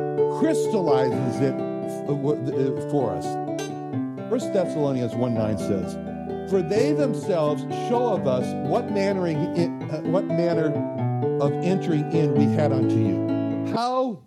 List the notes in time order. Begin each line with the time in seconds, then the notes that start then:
Already playing: D3 F#4
0.17 A4
0.41 A4
0.65 A4
0.87 A4
1.11 C3 E3 G3 E4 G4
1.35 G3
1.59 G4
1.82 E4
2.06 G4
2.30 E4
2.52 D3
2.77 D4
3.00 F#4
3.24 F#4
3.47 E4
3.58 G4
3.70 F#4
3.93 C3
4.17 G3
4.41 E4
4.64 C4
4.88 E4
5.12 C4
5.35 E2
5.60 G3
5.82 G4
6.06 B3
6.29 G4
6.52 B3
6.76 D3
7.00 C4
7.22 D3
7.47 C4
7.70 F#4
7.94 F#4
8.16 G2
8.41 B3
8.65 G4
8.88 D4
9.11 G4
9.34 D4
9.58 C3
9.81 E3
10.05 C4
10.29 E4
10.52 D3
10.75 C3
10.98 B2
11.22 D3
11.45 B3
11.68 G4
11.91 B3
12.13 D3
12.36 A2
12.59 E3
12.82 C#4
13.05 E4
13.28 C#4
13.50 E3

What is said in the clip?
crystallizes it uh, uh, for us. 1 Thessalonians 1 9 says, For they themselves show of us what manner, uh, what manner of entering in we had unto you, how